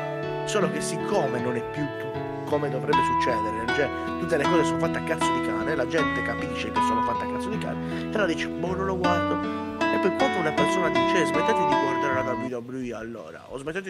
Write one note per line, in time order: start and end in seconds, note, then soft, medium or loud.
0.00 2.14 D3 medium
0.00 0.98 E4 medium
0.00 2.10 A4 medium
0.00 1.27 E5 medium
0.23 2.87 F#4 medium
0.61 2.87 F#3 medium
0.61 1.37 A3 medium
1.00 1.76 E4 soft
1.27 2.09 D5 medium
1.38 2.87 A2 medium
1.38 2.92 A3 medium
1.77 2.87 E4 medium
2.14 2.52 C#3 medium
2.52 2.91 D3 medium
2.91 5.98 E2 medium
2.91 3.71 E4 loud
3.30 4.07 B3 medium
3.68 5.94 E4 medium
3.68 4.44 F#4 medium
4.07 4.83 B3 medium
4.44 7.52 E3 medium
4.44 5.20 E4 medium
4.84 5.21 B3 medium
5.21 5.59 B3 soft
5.21 5.94 E4 medium
5.61 5.94 B3 medium
5.98 8.65 E2 medium
5.98 6.75 C#4 medium
6.38 7.14 B3 medium
6.76 8.63 B3 medium
6.76 9.01 G#4 medium
7.15 9.01 B3 medium
7.53 9.06 E3 medium
7.91 9.01 E4 medium
8.66 9.04 E2 medium
9.04 12.06 F#2 medium
9.04 9.84 D4 medium
9.43 10.21 A3 medium
9.81 10.96 D4 medium
9.81 10.21 E4 medium
10.20 12.48 A3 medium
10.20 10.57 F#4 medium
10.57 12.07 F#3 medium
10.57 10.94 E4 medium
10.95 11.73 D4 medium
10.95 11.35 E4 medium
11.34 11.74 D4 medium
11.34 12.08 F#4 medium
11.72 12.07 D4 medium
11.72 12.48 E4 medium
12.11 12.48 A2 medium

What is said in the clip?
Solo che siccome non è più tu- come dovrebbe succedere, cioè tutte le cose sono fatte a cazzo di cane, la gente capisce che sono fatte a cazzo di cane, e allora dice, boh, non lo guardo. E poi quando una persona dice, "Eh, smettete di guardare la WWE allora, o smettete